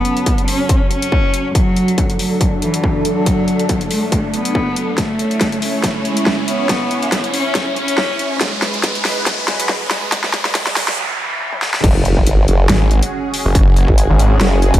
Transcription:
Already playing: analog synth pad F#3 C#4 A5, cello B3, riser
0.05 closed hi-hat
0.17 closed hi-hat
0.26 kick, closed hi-hat
0.38 closed hi-hat
0.48 cello C#4, open hi-hat
0.69 kick, closed hi-hat
0.91 cello C#4, closed hi-hat
1.02 closed hi-hat
1.12 kick
1.34 closed hi-hat
1.55 cello F#3, analog synth pad D4 A4, kick, closed hi-hat
1.76 closed hi-hat
1.88 closed hi-hat
1.98 kick, closed hi-hat
2.10 closed hi-hat
2.19 cello F#3, open hi-hat
2.41 kick, closed hi-hat
2.62 cello E3, closed hi-hat
2.74 closed hi-hat
2.84 kick
3.05 cello F#3, closed hi-hat
3.26 kick, closed hi-hat
3.48 closed hi-hat
3.59 closed hi-hat
3.69 kick, closed hi-hat
3.81 closed hi-hat
3.91 cello A3, open hi-hat
4.12 kick, closed hi-hat
4.34 cello B3, closed hi-hat
4.45 closed hi-hat
4.55 kick
4.76 closed hi-hat
4.98 cello A3, analog synth pad C#4 E4 C#5, kick, snare, closed hi-hat
5.19 closed hi-hat
5.31 closed hi-hat
5.41 kick, snare, closed hi-hat
5.52 closed hi-hat
5.62 cello A3, open hi-hat
5.84 kick, snare, closed hi-hat
6.05 cello G#3, closed hi-hat
6.17 closed hi-hat
6.26 kick, snare
6.48 cello B3, closed hi-hat
6.69 kick, snare, closed hi-hat
6.91 closed hi-hat
7.03 closed hi-hat
7.12 kick, snare, closed hi-hat
7.24 closed hi-hat
7.34 cello C#4, open hi-hat
7.55 kick, snare, closed hi-hat
7.76 cello C#4, closed hi-hat
7.88 closed hi-hat
7.98 kick, snare
8.19 closed hi-hat
8.41 cello G#3, analog synth pad G#3 B4, kick, snare, closed hi-hat
8.62 snare, closed hi-hat
8.74 closed hi-hat
8.84 kick, snare, closed hi-hat
8.95 closed hi-hat
9.05 cello G#3, snare, open hi-hat
9.26 kick, snare, closed hi-hat
9.48 cello F#3, snare, closed hi-hat
9.60 closed hi-hat
9.69 kick, snare
9.91 cello G#3, snare, closed hi-hat
10.12 kick, snare, closed hi-hat, noise sweep
10.24 snare
10.34 snare, closed hi-hat
10.45 snare, closed hi-hat
10.55 kick, snare, closed hi-hat
10.67 snare, closed hi-hat
10.76 cello F#3, snare, open hi-hat
10.88 snare
11.19 cello E3
11.53 high tom
11.62 snare
11.74 snare
11.84 wobble bass F#1, analog synth pad C#4 F#4 G#4, kick, closed hi-hat, crash, impact
12.05 closed hi-hat
12.17 kick
12.26 wobble bass G#1, closed hi-hat
12.48 wobble bass F#1, closed hi-hat
12.69 detuned saw bass G#1, snare, closed hi-hat
12.91 closed hi-hat
13.03 closed hi-hat
13.34 open hi-hat
13.45 detuned saw bass F#1
13.55 kick, closed hi-hat
13.77 closed hi-hat
13.88 wobble bass G#1, kick
13.98 closed hi-hat
14.10 detuned saw bass G#1
14.19 closed hi-hat
14.41 wobble bass F#1, snare, closed hi-hat
14.62 closed hi-hat
14.74 wobble bass F#1, kick, closed hi-hat

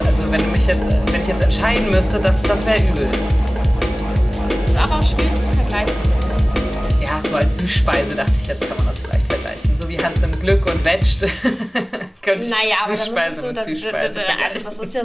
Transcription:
Already playing: analog synth pad G#3 D#4 A#4
0.05 wobble bass G#1, analog synth pad G#5, kick, closed hi-hat, crash, ride
0.22 closed hi-hat, ride
0.38 snare, closed hi-hat, ride
0.47 cross-stick
0.56 wobble bass B1, kick, snare, closed hi-hat, ride
0.65 ride
0.73 closed hi-hat, ride
0.81 cross-stick, ride
0.90 wobble bass D#1, kick, closed hi-hat, ride
1.07 wobble bass G#1, snare, closed hi-hat, ride
1.25 closed hi-hat, ride
1.32 snare
1.42 kick, closed hi-hat, ride
1.59 snare, closed hi-hat, ride
1.76 snare, closed hi-hat, ride
1.85 cross-stick
1.93 wobble bass F#1, kick, closed hi-hat, ride
2.10 wobble bass G#1, cross-stick, closed hi-hat, ride
2.27 kick, closed hi-hat, ride
2.36 snare
2.44 wobble bass G#1, snare, closed hi-hat, ride
2.53 cross-stick, ride
2.62 closed hi-hat, open hi-hat
2.79 wobble bass G#1, kick, closed hi-hat, ride
2.96 closed hi-hat, ride
3.13 snare, closed hi-hat, ride
3.22 cross-stick
3.30 wobble bass B1, kick, closed hi-hat, ride
3.39 ride
3.47 closed hi-hat, ride
3.56 cross-stick, ride
3.64 wobble bass D#1, kick, closed hi-hat, ride
3.82 wobble bass G#1, snare, closed hi-hat, ride
3.99 closed hi-hat, ride
4.07 snare
4.16 kick, closed hi-hat, ride
4.33 snare, closed hi-hat, ride
4.42 wobble bass G1
4.50 snare, closed hi-hat, ride
4.59 cross-stick
4.67 wobble bass F#1, kick, snare, closed hi-hat, ride
4.76 kick, snare, ride
4.80 snare, ride
4.84 wobble bass F#1, cross-stick, closed hi-hat, ride
5.02 kick, closed hi-hat, ride
5.10 snare
5.18 wobble bass B1, snare, closed hi-hat, ride
5.27 cross-stick, ride
5.36 closed hi-hat, open hi-hat
5.53 wobble bass G#1, analog synth pad D#5, kick, closed hi-hat, ride
5.70 closed hi-hat, ride
5.87 snare, closed hi-hat, ride
5.96 cross-stick
6.04 wobble bass B1, kick, snare, closed hi-hat, ride
6.13 ride
6.21 closed hi-hat, ride
6.30 cross-stick, ride
6.39 wobble bass D#1, kick, closed hi-hat, ride
6.56 wobble bass G#1, snare, closed hi-hat, ride
6.73 closed hi-hat, ride
6.82 snare
6.90 kick, closed hi-hat, ride
7.07 snare, closed hi-hat, ride
7.24 snare, closed hi-hat, ride
7.33 cross-stick
7.42 kick, closed hi-hat, ride
7.59 cross-stick, closed hi-hat, ride
7.76 kick, closed hi-hat, ride
7.85 snare
7.93 snare, closed hi-hat, ride
8.01 cross-stick, ride
8.10 closed hi-hat, open hi-hat
8.27 kick, closed hi-hat, ride
8.45 closed hi-hat, ride
8.61 snare, closed hi-hat, ride
8.70 cross-stick
8.79 kick, snare, closed hi-hat, ride
8.88 ride
8.96 closed hi-hat, ride
9.04 cross-stick, ride
9.13 kick, closed hi-hat, ride
9.30 snare, closed hi-hat, ride
9.47 closed hi-hat, ride
9.56 snare
9.65 kick, closed hi-hat
9.82 closed hi-hat
9.99 snare, closed hi-hat
10.07 cross-stick
10.16 kick, closed hi-hat
10.25 kick
10.33 cross-stick, closed hi-hat
10.50 kick, closed hi-hat
10.67 snare, closed hi-hat
10.76 kick, cross-stick
10.85 closed hi-hat
11.02 kick, crash

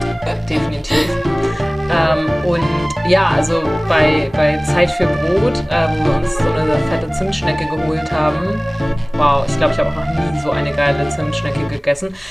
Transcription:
Already playing: fingered electric bass A#1, transistor combo organ D4 F4 G4, accordion F5
0.05 short guiro
0.22 fingered electric bass A1, cowbell, high conga, long guiro
0.56 transistor combo organ C#4 E4 A4, cowbell, high conga, short guiro
0.73 short guiro
0.90 fingered electric bass A1, transistor combo organ C#4 E4 A4, cowbell, high conga, low conga, long guiro
1.08 accordion C#5, high timbale
1.24 fingered electric bass A1, transistor combo organ C#4 E4 G4, accordion G4, cowbell, high conga, low conga, high timbale, short guiro
1.41 accordion G4, low timbale, short guiro
1.58 fingered electric bass D2, accordion G4, cowbell, high conga, low conga, long guiro
1.77 accordion G4
1.90 accordion B4, cowbell, high conga, short guiro
1.94 transistor combo organ D4 F4 A4, accordion C5
2.11 accordion D5, short guiro
2.28 fingered electric bass D2, transistor combo organ D4 F4 A4, cowbell, high conga, low conga, long guiro
2.58 transistor combo organ D4 F4, accordion B5, short guiro
2.62 fingered electric bass D2, transistor combo organ A4, accordion C6, cowbell, high conga, low conga
2.78 short guiro
2.96 fingered electric bass A1, accordion A5, cowbell, high conga, long guiro
3.14 accordion G#5
3.30 transistor combo organ C#4 E4 A4, accordion G5, cowbell, high conga, short guiro
3.48 accordion C#5, short guiro
3.64 fingered electric bass A1, transistor combo organ C#4 E4 G4, accordion A4, cowbell, high conga, low conga, long guiro
3.82 accordion G4
3.99 fingered electric bass A1, transistor combo organ C#4 E4 G4, accordion C#4 A4, cowbell, high conga, low conga, low timbale, short guiro
4.16 short guiro
4.33 fingered electric bass D2, accordion G5, cowbell, high conga, low conga, long guiro
4.67 transistor combo organ D4 F4 A4, accordion G5, cowbell, high conga, short guiro
4.85 accordion F5, short guiro
5.01 fingered electric bass D2, transistor combo organ D4 F4 A4, accordion D5, cowbell, high conga, low conga, long guiro
5.36 fingered electric bass D2, transistor combo organ D4 F4 A4, cowbell, high conga, low conga, short guiro
5.54 short guiro
5.71 fingered electric bass A1, accordion G5, cowbell, high conga, low conga, long guiro
6.05 transistor combo organ C#4 E4 A4, cowbell, high conga, high timbale, short guiro
6.22 accordion C#5, high timbale, short guiro
6.35 accordion G#4
6.39 fingered electric bass A1, transistor combo organ C#4 E4 A4, accordion A4, cowbell, high conga, low conga, low timbale, long guiro
6.53 accordion G#4
6.58 accordion A4
6.73 fingered electric bass A1, transistor combo organ C#4 E4 A4, accordion E5, cowbell, high conga, low timbale, short guiro
6.91 accordion E5, low timbale, short guiro
7.08 fingered electric bass D2, accordion F5, high conga, long guiro
7.27 accordion G5
7.42 transistor combo organ D4 F4 A4, accordion A5, high conga, short guiro
7.59 short guiro
7.77 fingered electric bass D2, transistor combo organ D4 F4 A4, accordion F5, high conga, long guiro
7.96 accordion F5
8.11 fingered electric bass D2, transistor combo organ D4 F4 A4, high conga, short guiro
8.28 accordion C#5, short guiro
8.45 fingered electric bass A1, high conga, long guiro
8.80 transistor combo organ C#4 E4 A4, high conga, short guiro
8.97 short guiro
9.13 fingered electric bass A1, transistor combo organ C#4 E4 A4, high conga, long guiro
9.48 fingered electric bass A1, transistor combo organ C#4 E4 G4, accordion E5, high conga, short guiro
9.65 accordion E5, short guiro
9.83 fingered electric bass D2, high conga, long guiro
10.01 accordion F5
10.17 transistor combo organ D4 F4 A4, accordion G5, high conga, short guiro
10.34 accordion F5, short guiro
10.51 fingered electric bass D2, transistor combo organ D4 F4 A4, accordion E5, high conga, long guiro
10.70 accordion D5
10.86 fingered electric bass D2, transistor combo organ D4 F4 G4, accordion F5, high conga, short guiro
11.03 accordion F5, short guiro
11.20 fingered electric bass A1, accordion C#5, high conga, long guiro
11.55 transistor combo organ C#4 E4 A4, high conga, short guiro
11.72 short guiro

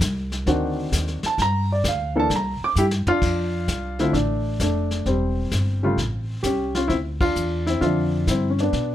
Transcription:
0.01 upright bass C2, kick, snare, hi-hat pedal
0.32 snare
0.46 upright bass D2, grand piano D#3 C4 D4 F#4, brush sweep, kick, snare
0.92 upright bass D#2, kick, snare, hi-hat pedal
1.08 snare
1.23 grand piano A5, muted upright bass stroke, snare
1.38 upright bass G2, grand piano A#5, brush sweep, kick, snare
1.72 grand piano D5
1.84 upright bass D2, kick, snare, hi-hat pedal
1.88 grand piano F5
2.16 grand piano E3 A#3 D4 A4
2.20 grand piano A5
2.30 upright bass C2, brush sweep, kick, snare
2.36 grand piano A#5
2.61 grand piano D6, muted upright bass stroke
2.76 upright bass G2, grand piano E4 G4, hi-hat pedal
2.91 snare
3.06 grand piano D4 F4, muted upright bass stroke, floor tom
3.22 upright bass F2, brush sweep, kick, snare, crash
3.68 upright bass C2, kick, snare, hi-hat pedal
3.99 grand piano D3 A3 C4 E4 F4, snare
4.13 upright bass A1, grand piano A3 D4, brush sweep, kick, snare
4.60 upright bass F1, grand piano A3 D4, kick, snare, hi-hat pedal
4.91 snare
5.06 upright bass E1, grand piano G3 C4, brush sweep, kick, snare
5.51 upright bass G1, kick, snare, hi-hat pedal
5.83 grand piano C#3 G3 A3 F4
5.97 upright bass A1, brush sweep, kick, snare
6.43 upright bass C2, grand piano C#4 G4, kick, snare, hi-hat pedal
6.75 grand piano C#4 F4, snare
6.88 upright bass D2, grand piano C4 E4, brush sweep, kick, snare
7.21 grand piano D4 F4, kick, ride
7.36 upright bass E2, hi-hat pedal
7.67 grand piano C4 E4, snare
7.81 upright bass F2, grand piano D3 F3 C4 D4 F4 E5, brush sweep, kick, snare
8.27 upright bass G2, grand piano C4 E4, kick, snare, hi-hat pedal
8.50 grand piano C#4
8.58 grand piano B3 D4, snare
8.73 upright bass B2, brush sweep, kick, snare

